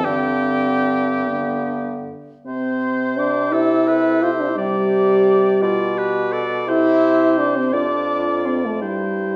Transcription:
0.04 2.12 G2 medium
0.04 1.24 D3 medium
0.04 1.28 C4 medium
0.04 2.08 G4 medium
0.04 2.04 G5 loud
1.27 2.10 D3 medium
1.27 2.12 B3 medium
2.46 4.54 C3 medium
2.46 3.19 C4 medium
2.46 3.54 C5 medium
2.46 3.20 C6 medium
3.17 3.53 D4 medium
3.17 3.55 D6 medium
3.52 4.24 E4 loud
3.52 3.89 G4 medium
3.52 3.89 A4 medium
3.52 4.59 E6 medium
3.88 4.23 A4 medium
3.88 4.25 B4 medium
4.22 4.33 F4 medium
4.22 5.63 G4 medium
4.22 4.57 C5 medium
4.32 4.42 E4 medium
4.40 4.51 D4 medium
4.49 4.58 E4 medium
4.57 5.60 C3 medium
4.57 6.33 G3 loud
4.57 5.60 D5 medium
4.57 6.31 G5 medium
5.62 6.69 B2 medium
5.62 5.97 F4 medium
5.62 6.00 D5 medium
5.97 6.34 G4 medium
5.97 6.34 B4 medium
6.32 6.69 A4 medium
6.32 6.70 D5 medium
6.67 7.75 C3 medium
6.67 7.40 E4 loud
6.67 7.75 G4 medium
6.67 7.75 C5 medium
6.67 7.41 E6 medium
7.39 7.59 D4 medium
7.39 7.57 D6 medium
7.55 7.75 C4 medium
7.55 7.74 C6 medium
7.73 8.83 F2 medium
7.73 8.47 D4 loud
7.73 8.83 F4 medium
7.73 8.81 D5 medium
7.73 8.47 D6 medium
8.45 8.67 C4 medium
8.45 8.63 C6 medium
8.64 8.84 A3 medium
8.64 8.83 A5 medium
8.82 9.36 G2 medium
8.82 9.36 G3 medium
8.82 9.36 E4 medium
8.82 9.36 C5 soft
8.82 9.36 G5 medium

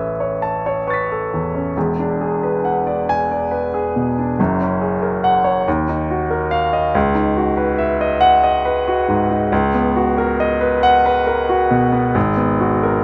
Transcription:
0.00 1.72 A1 medium
0.00 1.55 C#4 soft
0.00 1.12 A4 soft
0.00 0.12 B4 soft
0.00 0.33 E5 soft
0.20 0.56 C#5 soft
0.42 0.78 A5 medium
0.66 1.01 C#5 medium
0.87 1.23 B4 soft
0.87 1.72 C#6 soft
0.87 1.73 A6 soft
0.94 1.75 B6 soft
1.12 1.46 A4 soft
1.34 1.68 E2 soft
1.55 1.76 C#4 soft
1.76 4.35 E1 medium
1.76 4.36 E2 medium
1.99 2.33 D4 soft
2.21 2.56 G#4 soft
2.43 2.78 B4 soft
2.65 3.00 F#5 medium
2.87 3.22 D5 medium
3.09 3.44 G#5 medium
3.31 3.66 D5 medium
3.51 3.87 B4 medium
3.74 4.09 G#4 medium
3.96 4.30 B2 soft
4.19 4.40 D4 soft
4.39 5.63 F#1 medium
4.39 5.63 F#2 medium
4.61 4.95 C#4 soft
4.81 5.15 G#4 soft
5.02 5.36 A#4 medium
5.24 5.58 F#5 medium
5.44 5.66 C#5 medium
5.68 6.92 D#2 medium
5.89 6.22 D#4 medium
6.10 6.44 F#4 medium
6.31 6.65 A#4 medium
6.51 6.86 F5 medium
6.73 6.95 D#5 medium
6.95 9.47 C#2 medium
7.15 7.50 D#4 medium
7.37 7.72 F#4 medium
7.57 7.93 B4 medium
7.78 8.14 E5 medium
8.01 8.36 D#5 medium
8.21 8.57 F#5 medium
8.44 8.79 D#5 medium
8.65 9.00 B4 medium
8.88 9.22 F#4 medium
9.08 9.43 G#2 medium
9.30 9.52 D#4 medium
9.52 12.12 C#2 medium
9.74 10.08 B3 medium
9.96 10.30 F#4 medium
10.18 10.52 A#4 medium
10.40 10.74 D#5 medium
10.61 10.95 B4 medium
10.83 11.18 F#5 medium
11.06 11.40 B4 medium
11.27 11.62 A#4 medium
11.49 11.84 F#4 medium
11.71 12.06 B2 medium
11.92 12.15 B3 medium
12.15 13.04 G#1 medium
12.37 12.74 B3 soft
12.60 12.97 F#4 medium
12.83 13.04 A#4 medium

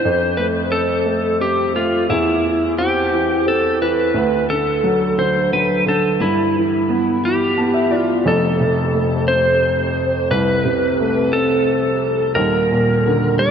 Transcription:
0.00 0.37 C5 medium
0.05 2.06 F2 medium
0.37 1.04 A3 soft
0.37 0.46 B4 medium
0.71 1.38 C4 soft
0.71 1.41 A4 medium
1.05 1.73 A3 medium
1.40 2.06 C4 soft
1.40 1.76 G4 medium
1.75 2.08 A3 soft
1.75 2.10 F4 medium
2.10 4.11 E2 medium
2.10 2.74 E4 medium
2.44 3.10 E3 soft
2.78 3.45 C4 soft
2.78 3.48 G4 medium
3.12 3.80 E3 soft
3.46 4.12 C4 soft
3.46 3.82 A4 medium
3.81 4.14 E3 soft
3.81 4.46 B4 medium
4.14 6.16 D2 medium
4.50 5.17 D3 soft
4.50 5.20 A4 medium
4.84 5.51 F#3 medium
5.18 5.85 D3 medium
5.18 5.53 C5 medium
5.53 6.18 F#3 soft
5.53 5.84 B4 medium
5.86 6.19 D3 soft
5.86 6.19 A4 medium
6.20 8.22 G2 medium
6.20 7.88 E4 medium
6.56 7.22 E3 soft
6.89 7.56 B3 soft
7.23 7.89 E3 medium
7.23 7.98 G4 medium
7.58 8.24 B3 medium
7.58 7.73 A5 medium
7.74 7.90 E5 medium
7.90 8.24 E3 soft
7.90 8.23 D5 medium
7.98 8.27 F4 medium
8.25 10.27 F1 medium
8.25 10.27 F2 medium
8.25 9.25 A4 medium
8.60 9.93 C3 soft
8.94 10.27 A3 medium
9.28 10.61 C4 medium
9.28 10.31 C5 medium
10.31 12.33 C2 medium
10.31 11.37 B4 medium
10.65 11.98 C3 medium
11.00 12.33 A3 medium
11.33 12.35 C4 medium
11.33 12.35 A4 medium
12.35 13.51 D#1 medium
12.35 13.51 D#2 medium
12.35 13.42 A#4 medium
12.71 13.51 A#2 medium
13.06 13.51 D3 medium
13.39 13.51 G3 medium
13.39 13.51 D5 loud

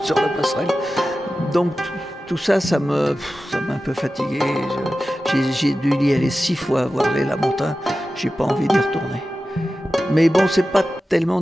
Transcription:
0.00 0.96 F4 medium
0.00 0.13 G4 medium
0.00 0.16 G4 medium
0.16 1.78 G4 medium
0.16 0.41 G#4 medium
0.44 0.68 C5 medium
0.69 0.95 C#5 medium
0.97 3.06 F4 medium
0.97 3.49 C5 medium
0.97 taiko rim medium
1.39 taiko high soft
1.78 3.52 G4 medium
2.64 taiko high medium
3.06 4.40 F4 medium
3.52 5.28 G4 medium
3.98 4.18 C#5 medium
4.19 4.39 C5 medium
4.40 6.59 F4 medium
4.40 4.47 C5 medium
4.40 taiko rim medium
4.48 4.55 C5 soft
4.56 4.62 C5 soft
4.63 4.69 C5 soft
4.70 4.76 C5 medium
4.78 4.85 C5 soft
4.84 4.91 C5 medium
4.84 taiko high soft
4.92 4.99 C5 soft
5.01 5.07 C5 medium
5.08 5.15 C5 soft
5.26 7.04 G4 medium
5.26 5.88 C#5 medium
5.91 6.98 C5 medium
6.16 taiko high medium
6.61 7.89 F4 medium
7.00 8.74 G4 medium
7.00 7.40 G#4 medium
7.43 7.83 G4 medium
7.86 8.47 F4 medium
7.86 9.97 F4 medium
7.86 taiko rim medium
8.50 8.69 G#4 medium
8.70 9.92 G4 medium
8.74 10.38 G4 medium
9.56 taiko high medium
9.94 10.34 C#5 medium
9.98 10.99 F4 medium
10.35 10.99 G4 medium
10.35 10.75 C#5 loud
10.76 10.99 C5 loud

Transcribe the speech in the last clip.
sur la passerelle. Donc tout ça, ça me, ça m'a un peu fatigué. J'ai dû y aller six fois voir les lamentins. J'ai pas envie d'y retourner. Mais bon, c'est pas tellement